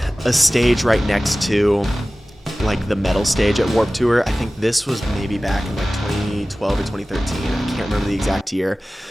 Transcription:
Already playing: C#1
0.02 kick
0.17 B0, snare
0.34 snare
0.47 A1, snare
0.62 B0 B1 F#2, kick, open hi-hat
0.76 B0 B1 F#2
0.92 C#1 C#2 G#2 C#3, kick
1.24 snare, open hi-hat
1.38 B0 B1 F#2
1.83 D1 D2 A2, kick, open hi-hat
2.45 snare, open hi-hat
2.59 C#1 C#2 G#2, kick
2.73 B0 B1 F#2
3.04 B0 B1 F#2, kick, open hi-hat
3.19 B0 B1 F#2
3.35 C#1 C#2 G#2 C#3, kick
3.67 snare, open hi-hat
3.79 B0 B1 F#2
4.26 D1 D2 A2, kick, open hi-hat
4.88 snare, open hi-hat
5.01 C#1 C#2 G#2, kick
5.17 B0 B1 F#2
5.47 B0 B1 F#2, kick, open hi-hat
5.64 B0 B1 F#2
5.77 C#1 C#2 G#2 C#3, kick
6.08 snare, open hi-hat
6.23 B0 B1 F#2
6.68 D1 D2 A2, kick, open hi-hat
7.13 C#1 C#2 G#2 C#3, kick
7.30 snare, open hi-hat
7.44 B0 B1 F#2 B2, kick
7.75 A1 A2 E3
7.90 B0 B1 F#2, kick, open hi-hat
8.05 B0 B1 F#2
8.19 C#1 C#2 G#2 C#3, kick

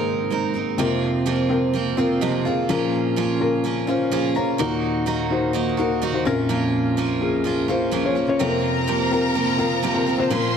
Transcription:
Already playing: G#2 D#3 G#3 A#3 C4 D#4 G#4 A#4 C5
0.30 G#3 C4 D#4 A#4
0.54 C4 D#4 A#4
0.78 F2 C3 F3 A#3 C4 F4 A#4
1.26 F2 C3 F3 A#3 C4 F4
1.49 C4 F4 A#4
1.73 F3 A#3 C4 F4
1.97 F3 A#3 C4 F4 A#4
2.21 F2 C3 F3 A#3 C4 F4 D#5
2.45 F3 A#3 C4 F4 G#4 F5
2.69 A#2 F3 A#3 C#4 F4 A#4
3.16 A#2 F3 A#3 C#4 F4
3.40 C#4 F4 A#4
3.64 F3 A#3 C#4 F4
3.87 A#3 C#4 F4 C5
4.11 A#2 F3 A#3 C#4 F4 G#4 F5
4.35 A#3 C#4 F4 C#5 A#5
4.58 D#2 A#2 D#3 A#3 D#4 F#4 A#4
5.06 D#3 A#3 D#4 F#4
5.30 D#4 F#4 C5
5.53 D#3 A#3 D#4 F#4
5.77 A#3 D#4 F#4 A#4
6.02 D#3 A#3 D#4 F#4
6.13 D#4 F#4 C5
6.25 A#1 F2 A#3 C#4 F4 A#4
6.49 A#2 F3 A#3 C#4 F4
6.97 A#2 F3 A#3 C#4 F4
7.21 C#4 F4 G#4
7.44 F3 A#3 C#4 F4
7.68 A#3 C#4 F4 C5
7.91 A#2 F3 A#3 C#4 F4
8.04 C#4 F4 C#5
8.15 A#3 C#4 F4
8.28 C#4 F4 C#5
8.39 F2 C3 F3 A#3 C4 F4 A4 A#4 A#5
8.47 A#4
8.87 F2 C3 F3 A#3 C4 F4
9.11 C4 F4 A#4
9.34 F3 A#3 C4 F4
9.58 F3 A#3 C4 F4 A#4
9.83 F2 C3 F3 A#3 C4 F4
9.94 C4 F4 A#4
10.07 F3 A#3 C4 F4
10.18 C4 F4 C5
10.30 A#2 F3 A#3 C#4 F4 A#4 C5 C6

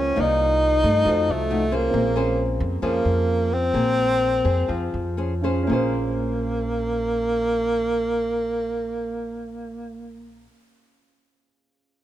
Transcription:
Already playing: C#2 C#3 F3 A#3 C4 F4 G#4 A#4 C5 D#5
0.00 C#4
0.14 C2 C3 F3 A#3 D#4 F4
0.18 D#4 A#4 D5
0.83 G2 A3 D#4
1.02 F2 F3 D#4 F#4
1.06 A4 C5
1.28 C2 A3
1.50 A3 D#4 F#4
1.71 A#3 C#4 G#4 C5
1.90 A#1 A#3 C4 F4 G#4
1.96 C5
2.16 C#4 G#4 C5
2.60 F2
2.82 F2 F3 A#3 C#4 G#4 C5
3.05 F2
3.53 C4
3.74 A#1 A#3 G#4 C5
4.45 F2 G#4 C5
4.68 F2 F3
4.94 F2
5.17 C#4 G#4 C5
5.41 C#4 F4 G#4 C5
5.63 C#4
5.67 A#1 A#3 C#4 F4 G#4
5.71 A#3 G#4 C5

